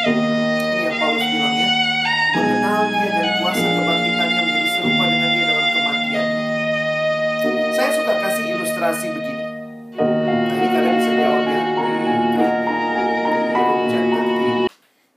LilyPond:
<<
  \new Staff \with { instrumentName = "Violin" } { \time 4/4 \key ees \minor \tempo 4 = 50 ees''8. f''16 ges''8. bes''16 aes''8. ges''16 f''4 | f''4 ees''2~ ees''8 r8 | ges'2 bes'4 ges'4 | }
  \new Staff \with { instrumentName = "Grand piano" } { \time 4/4 \key ees \minor r1 | r1 | <ges' bes' ees''>16 f''16 ges''16 f''16 <bes' ees'' ges''>16 aes''16 bes''16 aes''16 <bes' ees'' ges''>16 bes''16 aes''16 bes''16 <ees'' ges'' ces'''>8 bes''8 | }
  \new Staff \with { instrumentName = "Grand piano" } { \time 4/4 \key ees \minor <ees, bes ees' ges'>2 <ces, aes ees' aes'>4 <bes,, bes d' aes'>4 | ees,2 <bes ees' ges'>2 | ees,16 bes,16 bes16 ees'16 ges'16 ees'16 bes16 bes,16 bes16 ees'16 ges'16 ees'16 bes16 bes,16 bes16 bes,16 | }
>>